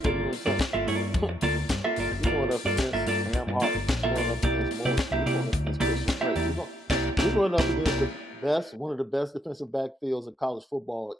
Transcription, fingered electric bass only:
X:1
M:4/4
L:1/16
Q:1/4=109
K:Gdor
V:1 name="Fingered electric bass" clef=bass
G,,,2 z G,, z G,,, G,,2 F,,2 D,,2 G,, z G,,, ^F,,, | G,,,2 z G,, z G,,, G,,2 z G,, z G,,, B,,,2 =B,,,2 | C,,2 z C, z C,, C,2 D,,2 C,,2 z2 E,,2 | z2 C,,2 C,,2 z C,,2 C,,2 z4 z |]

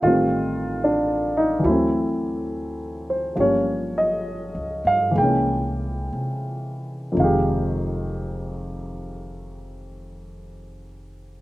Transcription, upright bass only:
X:1
M:4/4
L:1/8
Q:"Swing" 1/4=64
K:Fm
V:1 name="Upright bass" clef=bass
=A,,,4 =D,,4 | G,,,2- (3G,,, D,, G,, C,,2 C,2 | F,,,8 |]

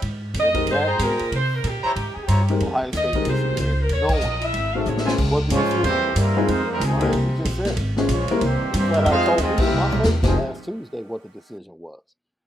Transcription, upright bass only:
X:1
M:4/4
L:1/8
Q:"Swing" 1/4=186
K:Ab
V:1 name="Upright bass" clef=bass
A,,2 F,,2 G,,2 A,, z | C,2 B,, z A,, z G,,2 | F,, z E,,2 C,,2 D,,2 | E,,2 B,,,2 A,,,2 =A,,,2 |
[K:Fm] D,,2 A,,2 =E,,2 G,,2 | F,,2 D,,2 C,,2 B,,,2 | A,,,2 B,,, z C,, z G,,2 | F,,2 E,, z C,,2 =E,, F,,, |
z8 |]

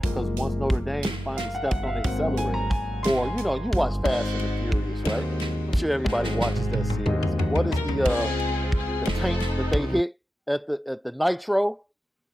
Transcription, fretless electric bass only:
X:1
M:6/8
L:1/8
Q:3/8=60
K:Abmix
V:1 name="Fretless electric bass" clef=bass
G,,,4- G,,, =G,,, | A,,,4- A,,, =G,,, | A,,,3 E,,3 | A,,,3 E,,3 |
D,,3 F,,,2 C,, |]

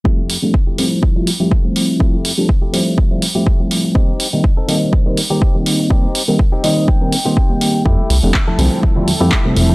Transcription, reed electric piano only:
X:1
M:4/4
L:1/16
Q:"Swing 16ths" 1/4=123
K:F
V:1 name="Reed electric piano"
[F,G,A,CE] z2 [F,G,A,CD] z2 [F,G,A,CE]3 [F,G,A,CE] z [F,G,A,CE] z [F,G,A,CE]3 | [F,G,A,CE] z2 [F,G,A,CD] z2 [F,G,A,CE]3 [F,G,A,CE] z [F,G,A,CE] z [F,G,A,CE]3 | [_E,G,B,C_E] z2 [E,G,B,CE] z2 [E,G,B,CE]3 [E,G,B,CE] z [E,G,B,CE] z [E,G,B,CE]3 | [_E,G,B,C_E] z2 [E,G,B,CE] z2 [E,G,B,CE]3 [E,G,B,CE] z [E,G,B,CE] z [E,G,B,CE]3 |
[F,G,A,CE] z2 [F,G,A,CD] z2 [F,G,A,CE]3 [F,G,A,CE] z [F,G,A,CE] z [F,G,A,CE]3 |]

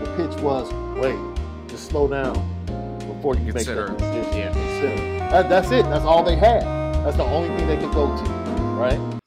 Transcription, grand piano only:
X:1
M:4/4
L:1/8
Q:"Swing" 1/4=183
K:Eb
V:1 name="Grand piano"
z2 [A,CEG] z3 [A,CDF] z | z4 z [G,B,DF] z2 | [A,C_DF]3 z4 [A,,G,B,CE] | [K:Ab] z4 z [A,B,CEG] z2 |
z4 z [_G,B,CEF] z2 | z4 z [A,B,DEF]3 | [=A,C=DF_f]3 [_A,B,_CE=F]3 [A,B,CEF] z |]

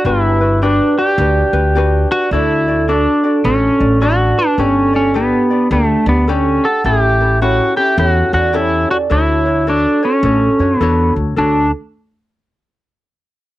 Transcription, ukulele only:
X:1
M:4/4
L:1/8
Q:"Swing" 1/4=106
K:D
V:1 name="Ukulele"
[DFGB] [DFB] [DFGB] [DFB] [DFGB] [DFB] [DFGB]2 | [DFAd] [DFd] [DFAd] [DFd] [DFAd] [DFd] [DFAd]2 | [DGAd] [DGd] [DGAd] [DGd] [DGAd] [DGd] [DGAd]2 | [CEGA] [CEA] [CEGA] [CEA] [CEGA] [CEA] [CEGA]2 |
[DFAc] [DFc] [DFAc] [DFc] [DFAc] [DFc] [DFAc]2 | [DFAc] z6 z |]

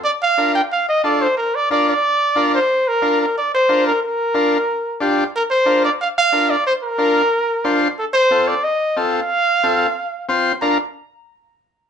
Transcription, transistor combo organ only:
X:1
M:4/4
L:1/8
Q:1/4=182
K:Bb
V:1 name="Transistor combo organ"
z2 [DFB] z3 [DFA] z | z2 [DFB] z3 [DFB] z | z2 [DFB] z3 [DFB] z | z2 [DFB] z3 [DFG] z |
z2 [DFB] z3 [DFB] z | z2 [DFB] z3 [DFc] z | z2 [CFA] z3 [CFA] z | z2 [CFA] z3 [CFc] z |
[DFB] z6 z |]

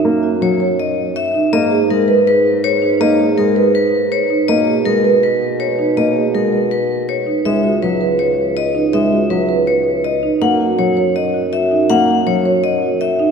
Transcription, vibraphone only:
X:1
M:4/4
L:1/8
Q:1/4=162
K:F#mix
V:1 name="Vibraphone"
z2 c z d z e z | d z A z B z c z | d z A z B z c z | d z A z B z c z |
d z A z B z c z | e z B z c z d z | e z B z c z d z | f z c z d z e z |
f z c z d z e z |]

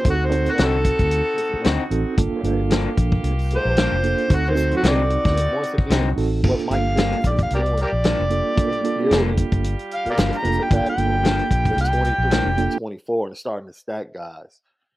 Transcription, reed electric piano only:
X:1
M:4/4
L:1/8
Q:"Swing 16ths" 1/4=113
K:Gm
V:1 name="Reed electric piano"
[CE^FA] [CEFA]3 z3 [CEFA] | [B,DFA] [B,DFA]3 z3 [B,DFA] | [CE^FA] [CEFA]3 z3 [CEFA] | [B,DFA] [B,DFA]3 z3 [B,DFA] |
[B,DFA] [B,DFA]3 z3 [B,DFA] | [B,DFA] [B,DFA]3 z3 [B,DFA] |]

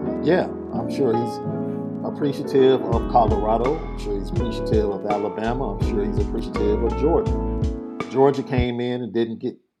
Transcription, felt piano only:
X:1
M:4/4
L:1/16
Q:"Swing 16ths" 1/4=83
K:E
V:1 name="Felt piano"
[=DF] z8 z3 [GB] [FA] [^DF] [CE]- | [CE] z12 z3 | z16 |]
V:2 name="Felt piano"
[E,,F,G,B,d]4 [^A,,^E,=A,=C=D]4 [=A,,=E,G,B,^C]8 | [F,G,B,D]8 [=F,^F,A,CE]8 | [G,B,DF]4 [A,=C=D^E]4 [A,B,^C=E]8 |]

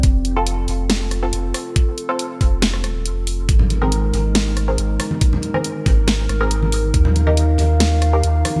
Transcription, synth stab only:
X:1
M:4/4
L:1/16
Q:1/4=139
K:Fdor
V:1 name="Synth stab"
z3 [CF=A]8 [CFA] z4 | z3 [CF=A]8 z4 z | z3 [CAB]8 [CAB] z4 | z3 [CAB]8 [CAB] z4 |
z3 [EGB]8 [EGB] z4 |]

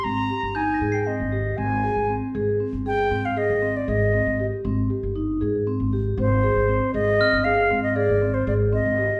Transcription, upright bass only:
X:1
M:9/8
L:1/16
Q:3/8=78
K:Ablyd
V:1 name="Upright bass" clef=bass
A,,,2 z G,,,3 A,,3 A,,,3 A,,,3 A,,,2 z | A,,,2 z G,,,3 A,,3 A,,,3 A,,,3 A,,,2 z | A,,,2 z G,,,3 A,,3 A,,,3 A,,,3 A,,,2 z | A,,,2 z G,,,3 A,,3 A,,,3 A,,,3 A,,,2 z |]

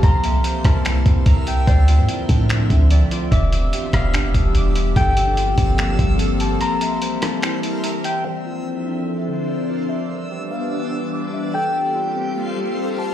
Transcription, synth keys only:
X:1
M:4/4
L:1/8
Q:1/4=146
K:Dm
V:1 name="Synth keys"
c' e c B E C b e | d F E D C D, d F | d' e' G =B, D E, d' e | A G F C B, G, A G |
c' e c B E C b e | d F E D C D, d F | d' e' G =B, D E, d' e | A G F C B, G, A G |]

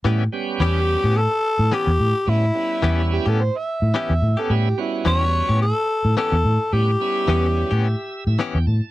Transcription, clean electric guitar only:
X:1
M:4/4
L:1/16
Q:"Swing 16ths" 1/4=108
K:Amix
V:1 name="Clean electric guitar"
[E,B,CG] z3 [E,B,CG] z2 [B,CG] z4 [E,B,CG] z3 | z4 [E,B,CG] z2 [B,CG] z4 [E,B,CG] z2 [B,CG] | z4 [E,B,CG] z2 [B,CG] z4 [E,B,CG] z3 | z4 [E,B,CG] z2 [B,CG] z4 [E,B,CG] z3 |]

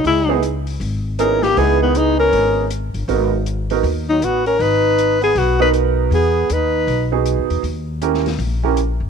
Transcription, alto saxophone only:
X:1
M:4/4
L:1/8
Q:"Swing" 1/4=158
K:G#m
V:1 name="Alto saxophone"
E2 z4 A =G | G B, D A3 z2 | z4 z D F A | B3 G F B z2 |
G2 B3 z3 | z8 |]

